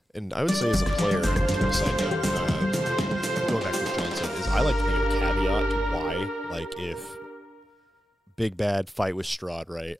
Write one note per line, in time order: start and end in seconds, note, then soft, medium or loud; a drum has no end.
0.48 0.52 G3 medium
0.48 2.47 D4 medium
0.48 4.20 G4 medium
0.48 4.20 A4 medium
0.48 1.14 D5 loud
0.48 4.50 F5 medium
0.48 snare soft
0.48 closed hi-hat medium
0.48 shaker soft
0.61 0.67 G4 medium
0.61 closed hi-hat soft
0.73 0.83 G1 medium
0.73 0.79 G3 medium
0.73 closed hi-hat medium
0.73 open hi-hat loud
0.73 high conga medium
0.73 shaker medium
0.86 0.95 G1 medium
0.86 cross-stick medium
0.86 snare soft
0.86 closed hi-hat soft
0.86 shaker soft
0.98 1.04 F3 medium
0.98 snare loud
0.98 closed hi-hat medium
0.98 shaker soft
1.11 1.14 G3 medium
1.11 closed hi-hat soft
1.23 1.33 G1 medium
1.23 1.29 A3 medium
1.23 2.14 C5 loud
1.23 snare medium
1.23 closed hi-hat medium
1.23 open hi-hat loud
1.23 shaker medium
1.36 1.45 G1 medium
1.36 cross-stick medium
1.36 closed hi-hat soft
1.36 high conga medium
1.36 low conga medium
1.36 shaker soft
1.48 1.57 G2 medium
1.48 snare medium
1.48 closed hi-hat medium
1.48 shaker soft
1.60 1.70 G1 medium
1.60 1.67 G3 medium
1.60 snare soft
1.60 closed hi-hat soft
1.60 low conga medium
1.74 1.83 G1 medium
1.74 open hi-hat loud
1.74 open hi-hat medium
1.74 shaker loud
1.86 1.95 G1 medium
1.86 snare medium
1.86 closed hi-hat soft
1.86 low conga medium
1.86 shaker soft
1.98 2.02 G3 medium
1.98 snare loud
1.98 closed hi-hat medium
1.98 shaker soft
2.11 2.17 G4 medium
2.11 closed hi-hat soft
2.11 high conga medium
2.23 2.33 G1 medium
2.23 2.29 G3 medium
2.23 4.23 C5 loud
2.23 snare medium
2.23 closed hi-hat medium
2.23 open hi-hat loud
2.23 shaker medium
2.36 2.45 G1 medium
2.36 closed hi-hat soft
2.36 shaker soft
2.48 2.54 F3 medium
2.48 4.22 F3 medium
2.48 4.22 F4 medium
2.48 4.22 C5 medium
2.48 kick loud
2.48 snare medium
2.48 closed hi-hat medium
2.48 shaker soft
2.61 2.64 G3 medium
2.61 closed hi-hat soft
2.73 2.83 F1 medium
2.73 2.79 A3 medium
2.73 snare medium
2.73 closed hi-hat medium
2.73 open hi-hat loud
2.73 high conga loud
2.73 shaker loud
2.86 2.95 F1 medium
2.86 snare soft
2.86 closed hi-hat soft
2.86 shaker soft
2.98 3.07 G2 medium
2.98 kick loud
2.98 snare medium
2.98 snare loud
2.98 closed hi-hat medium
2.98 shaker soft
3.11 3.17 G3 medium
3.11 kick medium
3.11 snare soft
3.11 closed hi-hat soft
3.23 3.33 F1 loud
3.23 snare medium
3.23 closed hi-hat medium
3.23 open hi-hat loud
3.23 shaker loud
3.36 3.45 F1 medium
3.36 closed hi-hat soft
3.36 high conga medium
3.36 low conga medium
3.36 shaker medium
3.48 3.52 G3 medium
3.48 kick loud
3.48 snare medium
3.48 closed hi-hat medium
3.48 shaker soft
3.61 3.70 F1 medium
3.61 3.67 G4 medium
3.61 snare medium
3.61 snare soft
3.61 closed hi-hat soft
3.73 3.83 F1 loud
3.73 3.79 G3 medium
3.73 snare medium
3.73 closed hi-hat medium
3.73 open hi-hat loud
3.73 shaker loud
3.86 3.95 F1 medium
3.86 snare medium
3.86 closed hi-hat soft
3.86 low conga medium
3.86 shaker medium
3.98 4.04 F3 medium
3.98 kick loud
3.98 snare loud
3.98 closed hi-hat medium
3.98 shaker soft
4.05 snare medium
4.11 4.14 G3 medium
4.11 snare medium
4.11 closed hi-hat soft
4.11 high conga medium
4.17 snare medium
4.24 5.95 G1 loud
4.24 4.70 G3 medium
4.24 7.24 D4 medium
4.24 7.24 G4 medium
4.24 7.24 A#4 loud
4.24 7.24 A#4 medium
4.24 kick loud
4.24 crash medium
4.24 shaker loud
4.36 shaker medium